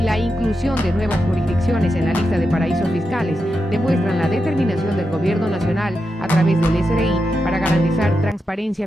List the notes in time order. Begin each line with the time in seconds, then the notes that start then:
Already playing: F1
0.09 F2 F4
0.30 C4
0.44 F3
0.65 A3
0.78 F2, clap
0.99 C4
1.12 G1 F3, clap
1.33 F4
1.47 F2 F4
1.68 C4
1.81 A1 F3
2.01 A3
2.16 F2, clap
2.37 C4
2.50 F1 F3
2.70 F4
2.85 G2 G4
3.05 B3
3.19 F3
3.40 G3
3.53 G2
3.73 B3
3.88 F3
4.09 G4
4.23 G2 G4
4.43 B3
4.57 F3
4.77 G3
4.91 G2
5.13 B3
5.26 F3
5.47 G4
5.61 A1 A2 E4 C5 A5 C6
5.95 E4
6.30 E3, clap
6.64 A1, clap
6.98 A2
7.33 C4
7.67 E3, clap
8.01 G1 G2 F4 D5 G5 B5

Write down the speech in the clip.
la inclusión de nuevas jurisdicciones en la lista de paraísos fiscales demuestran la determinación del gobierno nacional a través del SRI para garantizar transparencia